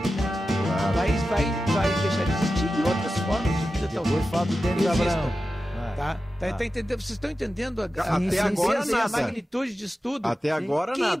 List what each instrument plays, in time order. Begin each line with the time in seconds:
0.03 fingered electric bass G3, snare, closed hi-hat, high conga, claves, shekere
0.18 bass trombone G2, clean electric guitar G3, tenor saxophone G3, trumpet G4, kick, closed hi-hat, shekere
0.34 muted fingered electric bass stroke, closed hi-hat
0.48 fingered electric bass G2, clean electric guitar A#3 D4 F4 A4, snare, closed hi-hat, high conga, claves, shekere
0.64 bass trombone A#2, clean electric guitar E3 D4 F4, tenor saxophone A#3, trumpet A#4, muted clean electric guitar stroke, snare, shekere
0.78 fingered electric bass G2, closed hi-hat, shekere
0.94 kick, snare, closed hi-hat, high conga
1.07 fingered electric bass D2, clean electric guitar F3 A#3 D4 F4 A4, kick, open hi-hat, high conga, low conga, claves, shekere
1.23 bass trombone A#2, tenor saxophone A#3, closed hi-hat, shekere
1.27 trumpet A#4
1.37 fingered electric bass D2, clean electric guitar D3, kick, closed hi-hat, claves, shekere
1.52 clean electric guitar D4 F4 A4, closed hi-hat
1.66 fingered electric bass G2, clean electric guitar E3 A#3 D4 F4 A4, tenor saxophone C4, trumpet C5, snare, closed hi-hat, low conga, shekere
1.70 bass trombone C3
1.81 clean electric guitar F3, tenor saxophone D4, trumpet D5, kick, closed hi-hat, shekere
1.85 bass trombone D3
1.95 fingered electric bass G2, closed hi-hat, high conga, claves, shekere
2.12 snare
2.26 bass trombone G2, clean electric guitar E3 A#3 D4 F4 A4, tenor saxophone G3, trumpet G4, kick, open hi-hat, low conga, shekere
2.41 fingered electric bass G3, snare, closed hi-hat, high conga, claves, shekere
2.55 clean electric guitar F3, kick, closed hi-hat, shekere
2.72 muted fingered electric bass stroke, snare
2.85 fingered electric bass G2, clean electric guitar G3 A#3 D4 F4 A4, snare, closed hi-hat, high conga, low conga, claves, shekere
3.01 snare, shekere
3.15 fingered electric bass G2, clean electric guitar F3, closed hi-hat, shekere
3.30 kick, snare, closed hi-hat
3.44 fingered electric bass D2, clean electric guitar E3 A#3 D4 F4 A4, kick, open hi-hat, high conga, low conga, claves, shekere
3.60 closed hi-hat, high conga, shekere
3.74 fingered electric bass D2, muted clean electric guitar stroke, kick, closed hi-hat, claves, shekere
3.90 closed hi-hat
4.04 fingered electric bass G2, clean electric guitar A#3 D4 F4 A4, snare, closed hi-hat, shekere
4.20 kick, snare, closed hi-hat, shekere
4.33 fingered electric bass G2, clean electric guitar G3, snare, closed hi-hat, high conga, claves, shekere
4.48 snare, closed hi-hat
4.63 clean electric guitar A#3 D4 F4 A4, kick, snare, closed hi-hat, low conga, shekere
4.78 fingered electric bass G3, snare, closed hi-hat, high conga, claves, shekere
4.90 fingered electric bass G1, clean electric guitar G2, muted clean electric guitar stroke, floor tom, crash, low conga, claves, shekere
4.94 clean electric guitar F4, muted clean electric guitar stroke, snare
5.01 clean electric guitar A4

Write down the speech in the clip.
de nós, claro, vai, claro. vai, vai deixar de existir e outras formas de vida Depois talvez. Depois fala do Denis Abraão. Vai. Tá? Tá, tá entendendo? Vocês estão entendendo a, a, Até agora nada. a magnitude de estudo? Até agora que nada.